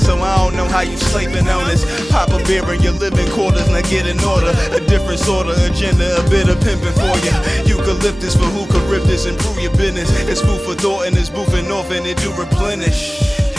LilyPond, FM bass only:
\new Staff \with { instrumentName = "FM bass" } { \clef bass \time 4/4 \key c \major \tempo 4 = 93 f,,8. e,,8. f,,8 f,,8 r4 e,,8 | c,8. c,16 r8 g,,8 c,8. d,8. b,,8 | c,8. b,,8. c,8 c,8 r4 b,,8 | f,,8. f,,16 r8 c,8 f,,8. g,,8. e,,8 |
r1 | }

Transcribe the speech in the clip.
So I don't know how you sleeping on this. Pop a beer in your living quarters. Now get in order. A different sort of agenda. A bit of pimping for you. Eucalyptus for who could rip this. Improve your business. It's food for thought and it's boofing off and it do replenish.